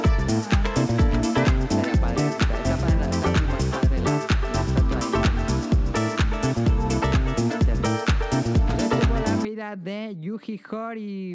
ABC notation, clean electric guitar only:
X:1
M:4/4
L:1/16
Q:"Swing 16ths" 1/4=127
K:F
V:1 name="Clean electric guitar"
[EABe] z4 [EABc] z2 [EABd]2 z [EABd] z4 | z2 [GAe]2 z [GAe] z4 z [GAd] z [GAc] z2 | z2 [GAe]2 z [GAe] z4 z [GAe] z [GAe] z2 | z2 [ABde]2 z [ABde] z4 z [ABde] z [ABde] z2 |
z2 [ABdg]2 z [ABdg] z4 z [ABde] z [ABde] z2 |]